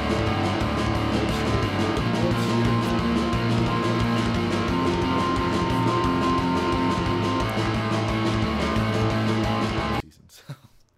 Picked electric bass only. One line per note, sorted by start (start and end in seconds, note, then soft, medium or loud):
0.10 0.23 D1 medium
0.27 0.52 G1 medium
0.61 0.74 D1 medium
0.79 0.91 D1 medium
0.95 1.08 D1 medium
1.12 1.25 D1 medium
1.29 1.41 D2 loud
1.46 1.59 D1 medium
1.62 1.88 G1 medium
1.97 2.09 A#1 medium
2.16 2.28 A#1 medium
2.31 2.44 A#1 medium
2.49 2.61 A#1 medium
2.65 2.77 A#2 medium
2.82 2.95 A#1 medium
2.99 3.24 D2 medium
3.33 3.45 A#1 medium
3.49 3.62 A#1 medium
3.66 3.79 A#1 medium
3.84 3.96 A#1 medium
4.01 4.13 A#2 loud
4.18 4.30 A#1 medium
4.35 4.60 G1 medium
4.68 4.81 F1 loud
4.85 4.98 F1 medium
5.02 5.15 F1 medium
5.20 5.32 F1 medium
5.36 5.49 F2 medium
5.54 5.66 F1 medium
5.70 5.95 A#1 medium
6.04 6.17 F1 medium
6.20 6.33 F1 medium
6.38 6.51 F1 medium
6.55 6.67 F1 medium
6.72 6.85 F2 medium
6.88 7.01 F1 medium
7.06 7.31 G#1 medium
7.40 7.53 A1 loud
7.56 7.69 A1 medium
7.74 7.87 A1 medium
7.91 8.04 A1 medium
8.08 8.21 A2 medium
8.25 8.38 A1 medium
8.43 8.67 D2 medium
8.76 8.89 A1 medium
8.93 9.05 A1 medium
9.10 9.22 A1 medium
9.27 9.40 A1 medium
9.44 9.56 A2 medium
9.61 9.73 A1 medium
9.78 10.00 D2 medium